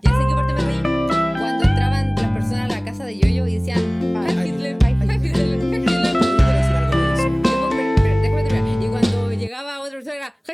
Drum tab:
CC |------------------|------------------|------------------|------------------|
RD |------------------|------------------|------------------|------------------|
SD |------r-----r-----|------r-----r-----|------r-----r-----|------r-----o-o-o-|
BD |o-----------------|o-----------------|o-----------------|o-----------------|

CC |x-----------------|------------------|
RD |------x-----x--x--|x-----x-----x-----|
SD |------------o-----|------------o-----|
BD |o-----------------|o-----------------|